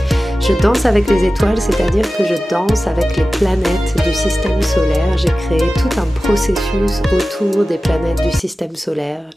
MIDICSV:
0, 0, Header, 1, 5, 480
1, 0, Start_track
1, 0, Key_signature, -5, "minor"
1, 0, Tempo, 645161
1, 80, Time_signature, 4, 2, 24, 8
1, 6246, End_track
2, 0, Start_track
2, 0, Title_t, "Violin section"
2, 0, Program_c, 0, 48
2, 319, Note_on_c, 0, 72, 80
2, 399, Note_off_c, 0, 72, 0
2, 800, Note_on_c, 0, 70, 76
2, 880, Note_off_c, 0, 70, 0
2, 1280, Note_on_c, 0, 72, 78
2, 1359, Note_off_c, 0, 72, 0
2, 1521, Note_on_c, 0, 75, 85
2, 1859, Note_off_c, 0, 75, 0
2, 2242, Note_on_c, 0, 75, 76
2, 2321, Note_off_c, 0, 75, 0
2, 2722, Note_on_c, 0, 77, 73
2, 2801, Note_off_c, 0, 77, 0
2, 2963, Note_on_c, 0, 75, 109
2, 3300, Note_off_c, 0, 75, 0
2, 3441, Note_on_c, 0, 73, 82
2, 3779, Note_off_c, 0, 73, 0
2, 4163, Note_on_c, 0, 72, 79
2, 4241, Note_off_c, 0, 72, 0
2, 4643, Note_on_c, 0, 70, 72
2, 4722, Note_off_c, 0, 70, 0
2, 4881, Note_on_c, 0, 72, 86
2, 4960, Note_off_c, 0, 72, 0
2, 5241, Note_on_c, 0, 73, 86
2, 5320, Note_off_c, 0, 73, 0
2, 6081, Note_on_c, 0, 75, 77
2, 6160, Note_off_c, 0, 75, 0
2, 6246, End_track
3, 0, Start_track
3, 0, Title_t, "Synth stab"
3, 0, Program_c, 1, 62
3, 77, Note_on_c, 1, 61, 91
3, 80, Note_on_c, 1, 65, 85
3, 82, Note_on_c, 1, 70, 105
3, 410, Note_off_c, 1, 61, 0
3, 412, Note_off_c, 1, 65, 0
3, 413, Note_off_c, 1, 70, 0
3, 438, Note_on_c, 1, 61, 74
3, 441, Note_on_c, 1, 65, 71
3, 443, Note_on_c, 1, 70, 82
3, 597, Note_off_c, 1, 61, 0
3, 598, Note_off_c, 1, 65, 0
3, 599, Note_off_c, 1, 70, 0
3, 798, Note_on_c, 1, 61, 78
3, 801, Note_on_c, 1, 65, 70
3, 803, Note_on_c, 1, 70, 85
3, 957, Note_off_c, 1, 61, 0
3, 958, Note_off_c, 1, 65, 0
3, 959, Note_off_c, 1, 70, 0
3, 1038, Note_on_c, 1, 63, 105
3, 1041, Note_on_c, 1, 65, 93
3, 1043, Note_on_c, 1, 68, 111
3, 1922, Note_off_c, 1, 63, 0
3, 1924, Note_off_c, 1, 65, 0
3, 1925, Note_off_c, 1, 68, 0
3, 1998, Note_on_c, 1, 61, 93
3, 2000, Note_on_c, 1, 65, 85
3, 2003, Note_on_c, 1, 70, 102
3, 2331, Note_off_c, 1, 61, 0
3, 2332, Note_off_c, 1, 65, 0
3, 2333, Note_off_c, 1, 70, 0
3, 2359, Note_on_c, 1, 61, 79
3, 2361, Note_on_c, 1, 65, 75
3, 2363, Note_on_c, 1, 70, 86
3, 2517, Note_off_c, 1, 61, 0
3, 2518, Note_off_c, 1, 65, 0
3, 2519, Note_off_c, 1, 70, 0
3, 2719, Note_on_c, 1, 61, 76
3, 2722, Note_on_c, 1, 65, 69
3, 2724, Note_on_c, 1, 70, 85
3, 2877, Note_off_c, 1, 61, 0
3, 2879, Note_off_c, 1, 65, 0
3, 2880, Note_off_c, 1, 70, 0
3, 2959, Note_on_c, 1, 63, 98
3, 2962, Note_on_c, 1, 68, 90
3, 2964, Note_on_c, 1, 70, 113
3, 3843, Note_off_c, 1, 63, 0
3, 3844, Note_off_c, 1, 68, 0
3, 3846, Note_off_c, 1, 70, 0
3, 3920, Note_on_c, 1, 61, 92
3, 3922, Note_on_c, 1, 65, 82
3, 3925, Note_on_c, 1, 70, 99
3, 4252, Note_off_c, 1, 61, 0
3, 4252, Note_off_c, 1, 65, 0
3, 4254, Note_off_c, 1, 70, 0
3, 4280, Note_on_c, 1, 61, 80
3, 4283, Note_on_c, 1, 65, 75
3, 4285, Note_on_c, 1, 70, 86
3, 4438, Note_off_c, 1, 61, 0
3, 4439, Note_off_c, 1, 65, 0
3, 4440, Note_off_c, 1, 70, 0
3, 4640, Note_on_c, 1, 61, 82
3, 4643, Note_on_c, 1, 65, 71
3, 4645, Note_on_c, 1, 70, 84
3, 4798, Note_off_c, 1, 61, 0
3, 4799, Note_off_c, 1, 65, 0
3, 4800, Note_off_c, 1, 70, 0
3, 4880, Note_on_c, 1, 63, 99
3, 4883, Note_on_c, 1, 65, 91
3, 4885, Note_on_c, 1, 68, 109
3, 5764, Note_off_c, 1, 63, 0
3, 5765, Note_off_c, 1, 65, 0
3, 5766, Note_off_c, 1, 68, 0
3, 5839, Note_on_c, 1, 61, 94
3, 5841, Note_on_c, 1, 65, 88
3, 5843, Note_on_c, 1, 70, 110
3, 6171, Note_off_c, 1, 61, 0
3, 6172, Note_off_c, 1, 65, 0
3, 6173, Note_off_c, 1, 70, 0
3, 6199, Note_on_c, 1, 61, 80
3, 6201, Note_on_c, 1, 65, 72
3, 6204, Note_on_c, 1, 70, 86
3, 6246, Note_off_c, 1, 61, 0
3, 6246, Note_off_c, 1, 65, 0
3, 6246, Note_off_c, 1, 70, 0
3, 6246, End_track
4, 0, Start_track
4, 0, Title_t, "Sub bass"
4, 0, Program_c, 2, 38
4, 80, Note_on_c, 2, 34, 111
4, 400, Note_off_c, 2, 34, 0
4, 442, Note_on_c, 2, 34, 98
4, 760, Note_off_c, 2, 34, 0
4, 799, Note_on_c, 2, 30, 101
4, 1012, Note_off_c, 2, 30, 0
4, 1038, Note_on_c, 2, 29, 111
4, 1465, Note_off_c, 2, 29, 0
4, 2000, Note_on_c, 2, 34, 114
4, 2320, Note_off_c, 2, 34, 0
4, 2362, Note_on_c, 2, 34, 101
4, 2680, Note_off_c, 2, 34, 0
4, 2721, Note_on_c, 2, 32, 92
4, 2934, Note_off_c, 2, 32, 0
4, 2959, Note_on_c, 2, 32, 104
4, 3279, Note_off_c, 2, 32, 0
4, 3323, Note_on_c, 2, 34, 90
4, 3683, Note_on_c, 2, 36, 91
4, 3694, Note_off_c, 2, 34, 0
4, 3894, Note_off_c, 2, 36, 0
4, 3921, Note_on_c, 2, 34, 111
4, 4240, Note_off_c, 2, 34, 0
4, 4282, Note_on_c, 2, 34, 99
4, 4601, Note_off_c, 2, 34, 0
4, 4641, Note_on_c, 2, 30, 97
4, 4854, Note_off_c, 2, 30, 0
4, 4881, Note_on_c, 2, 29, 109
4, 5306, Note_off_c, 2, 29, 0
4, 5840, Note_on_c, 2, 34, 115
4, 6160, Note_off_c, 2, 34, 0
4, 6202, Note_on_c, 2, 34, 100
4, 6246, Note_off_c, 2, 34, 0
4, 6246, End_track
5, 0, Start_track
5, 0, Title_t, "Drums"
5, 80, Note_on_c, 9, 36, 126
5, 81, Note_on_c, 9, 42, 78
5, 155, Note_off_c, 9, 36, 0
5, 155, Note_off_c, 9, 42, 0
5, 320, Note_on_c, 9, 42, 58
5, 395, Note_off_c, 9, 42, 0
5, 441, Note_on_c, 9, 36, 90
5, 516, Note_off_c, 9, 36, 0
5, 555, Note_on_c, 9, 37, 91
5, 560, Note_on_c, 9, 42, 90
5, 561, Note_on_c, 9, 38, 110
5, 630, Note_off_c, 9, 37, 0
5, 634, Note_off_c, 9, 42, 0
5, 635, Note_off_c, 9, 38, 0
5, 803, Note_on_c, 9, 42, 58
5, 877, Note_off_c, 9, 42, 0
5, 1039, Note_on_c, 9, 36, 94
5, 1041, Note_on_c, 9, 42, 71
5, 1113, Note_off_c, 9, 36, 0
5, 1116, Note_off_c, 9, 42, 0
5, 1280, Note_on_c, 9, 42, 64
5, 1281, Note_on_c, 9, 38, 66
5, 1354, Note_off_c, 9, 42, 0
5, 1355, Note_off_c, 9, 38, 0
5, 1400, Note_on_c, 9, 36, 88
5, 1400, Note_on_c, 9, 37, 96
5, 1474, Note_off_c, 9, 37, 0
5, 1475, Note_off_c, 9, 36, 0
5, 1514, Note_on_c, 9, 37, 94
5, 1519, Note_on_c, 9, 38, 113
5, 1520, Note_on_c, 9, 42, 65
5, 1588, Note_off_c, 9, 37, 0
5, 1594, Note_off_c, 9, 38, 0
5, 1594, Note_off_c, 9, 42, 0
5, 1760, Note_on_c, 9, 42, 58
5, 1834, Note_off_c, 9, 42, 0
5, 2000, Note_on_c, 9, 42, 78
5, 2001, Note_on_c, 9, 36, 124
5, 2074, Note_off_c, 9, 42, 0
5, 2075, Note_off_c, 9, 36, 0
5, 2241, Note_on_c, 9, 42, 58
5, 2315, Note_off_c, 9, 42, 0
5, 2362, Note_on_c, 9, 36, 92
5, 2436, Note_off_c, 9, 36, 0
5, 2476, Note_on_c, 9, 37, 90
5, 2481, Note_on_c, 9, 42, 87
5, 2482, Note_on_c, 9, 38, 117
5, 2551, Note_off_c, 9, 37, 0
5, 2555, Note_off_c, 9, 42, 0
5, 2556, Note_off_c, 9, 38, 0
5, 2715, Note_on_c, 9, 37, 98
5, 2720, Note_on_c, 9, 38, 124
5, 2723, Note_on_c, 9, 42, 56
5, 2789, Note_off_c, 9, 37, 0
5, 2794, Note_off_c, 9, 38, 0
5, 2797, Note_off_c, 9, 42, 0
5, 2959, Note_on_c, 9, 36, 95
5, 2962, Note_on_c, 9, 42, 72
5, 3034, Note_off_c, 9, 36, 0
5, 3036, Note_off_c, 9, 42, 0
5, 3201, Note_on_c, 9, 42, 68
5, 3275, Note_off_c, 9, 42, 0
5, 3320, Note_on_c, 9, 37, 94
5, 3394, Note_off_c, 9, 37, 0
5, 3440, Note_on_c, 9, 38, 68
5, 3441, Note_on_c, 9, 42, 63
5, 3515, Note_off_c, 9, 38, 0
5, 3516, Note_off_c, 9, 42, 0
5, 3681, Note_on_c, 9, 42, 56
5, 3755, Note_off_c, 9, 42, 0
5, 3921, Note_on_c, 9, 36, 124
5, 3921, Note_on_c, 9, 42, 80
5, 3996, Note_off_c, 9, 36, 0
5, 3996, Note_off_c, 9, 42, 0
5, 4161, Note_on_c, 9, 42, 60
5, 4235, Note_off_c, 9, 42, 0
5, 4282, Note_on_c, 9, 36, 89
5, 4356, Note_off_c, 9, 36, 0
5, 4396, Note_on_c, 9, 37, 91
5, 4401, Note_on_c, 9, 38, 114
5, 4401, Note_on_c, 9, 42, 89
5, 4470, Note_off_c, 9, 37, 0
5, 4475, Note_off_c, 9, 42, 0
5, 4476, Note_off_c, 9, 38, 0
5, 4644, Note_on_c, 9, 42, 58
5, 4718, Note_off_c, 9, 42, 0
5, 4882, Note_on_c, 9, 42, 73
5, 4957, Note_off_c, 9, 42, 0
5, 5120, Note_on_c, 9, 42, 70
5, 5195, Note_off_c, 9, 42, 0
5, 5240, Note_on_c, 9, 37, 102
5, 5241, Note_on_c, 9, 36, 93
5, 5314, Note_off_c, 9, 37, 0
5, 5315, Note_off_c, 9, 36, 0
5, 5355, Note_on_c, 9, 37, 96
5, 5360, Note_on_c, 9, 38, 117
5, 5361, Note_on_c, 9, 42, 64
5, 5429, Note_off_c, 9, 37, 0
5, 5434, Note_off_c, 9, 38, 0
5, 5435, Note_off_c, 9, 42, 0
5, 5601, Note_on_c, 9, 42, 61
5, 5675, Note_off_c, 9, 42, 0
5, 5840, Note_on_c, 9, 42, 76
5, 5841, Note_on_c, 9, 36, 124
5, 5915, Note_off_c, 9, 36, 0
5, 5915, Note_off_c, 9, 42, 0
5, 6081, Note_on_c, 9, 42, 58
5, 6156, Note_off_c, 9, 42, 0
5, 6202, Note_on_c, 9, 36, 89
5, 6246, Note_off_c, 9, 36, 0
5, 6246, End_track
0, 0, End_of_file